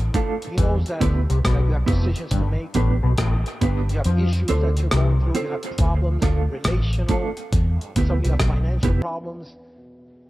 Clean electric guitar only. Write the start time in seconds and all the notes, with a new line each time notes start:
0.15 A3 D4 F4 A4
1.00 B3 E4 G4 B4
1.86 B3 E4 G4 B4
2.75 B3 D4 G4 B4
3.47 muted clean electric guitar stroke
3.61 B3 D4 G4 B4
4.49 C4 F4 A4 C5
5.35 C4 F4 A4 C5
6.22 A3 D4 F4 A4
7.09 A3 D4 F4 A4
7.96 B3 E4 G4 B4
8.24 B3 E4 G4 B4
8.83 B3 E4 G4 B4